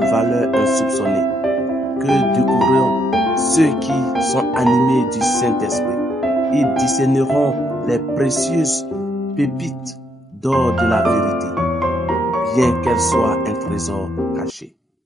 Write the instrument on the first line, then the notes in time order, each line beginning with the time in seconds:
grand piano
0.02 C4 E5
0.15 E4
0.29 C4
0.41 G4
0.53 C4 C5
0.66 E4
0.79 C4
0.93 G4
1.05 C4 E5
1.17 E4
1.30 C4
1.44 G4 D5
1.58 C4
1.69 E4
1.84 C4
1.96 G4
2.09 G3 G5
2.22 E4
2.35 C4
2.48 G4 A5
2.61 G3 A#5
2.75 E4
2.87 C4
3.00 G4
3.13 A3 G5
3.26 F4
3.37 C4
3.51 F4
3.64 A3
3.77 C4
3.90 F4 F5
4.04 C4
4.15 A#3 G5
4.29 G4
4.41 D4
4.54 A#4 A5
4.66 A#3 A#5
4.80 G4
4.94 D4
5.08 A#4
5.21 B3 G5
5.34 F4
5.48 D4
5.60 G#4
5.72 B3 D5
5.85 F4
5.97 D4
6.10 G#4
6.23 C4 E5
6.36 E4
6.50 C4
6.63 G4 F5
6.76 C4 G5
6.89 E4
7.03 C4
7.17 G4
7.29 D3 E5
7.44 A#3
7.58 D4
7.70 F4
7.83 D3
7.96 A#3
8.08 D4 D5
8.21 F4
8.36 C4 G4 E5
8.91 G3
9.44 C3
10.52 F2 C5 C6
10.78 F5 F6
10.92 E5 E6
11.05 A3 C4 F4 D5 D6
11.57 E2 C#5 C#6
11.82 C5 C6
12.09 A#3 G4 A#4 A#5
12.33 C#5 C#6
12.62 E2 C5 C6
12.87 A#4 A#5
13.12 A#3 C4 G4 C5 C6
13.66 E2
14.17 A#3 C4 G4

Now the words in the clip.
valeur insoupçonnée. Que découvriront ceux qui sont animés du Saint-Esprit? Ils discerneront les précieuses pépites d'or de la vérité, bien qu'elles soient un trésor caché.